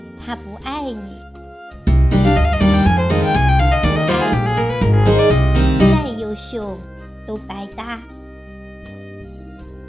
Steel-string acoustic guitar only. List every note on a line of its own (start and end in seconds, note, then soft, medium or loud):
1.87 2.34 C3 medium
2.11 2.24 D#3 medium
2.11 2.24 G3 medium
2.11 2.24 D4 medium
2.11 2.23 G4 loud
2.24 2.36 D4 medium
2.24 2.36 G4 medium
2.37 2.83 G2 medium
2.60 2.84 D#3 medium
2.60 2.84 G3 medium
2.60 2.84 D4 loud
2.60 2.85 G4 medium
2.86 3.32 F2 medium
3.10 3.33 D#3 medium
3.10 3.33 G#3 medium
3.10 3.33 C4 medium
3.10 3.34 F4 medium
3.34 3.58 C3 medium
3.59 3.82 D3 medium
3.83 4.06 D#3 medium
4.07 4.31 D#3 medium
4.07 4.31 G3 medium
4.07 4.32 D#4 medium
4.07 4.32 F4 loud
4.33 4.56 F2 medium
4.57 4.80 A#2 medium
4.81 5.28 G#2 medium
5.05 5.29 D#3 medium
5.05 5.29 G#3 medium
5.05 5.30 D#4 medium
5.05 5.30 G#4 loud
5.31 5.77 C3 medium
5.54 5.78 D#3 medium
5.54 5.78 G3 medium
5.54 5.79 C4 medium
5.54 5.79 G4 loud
5.80 5.90 C3 medium
5.80 5.90 D#3 medium
5.80 5.90 G3 loud
5.80 5.90 C4 medium
5.80 5.90 G4 medium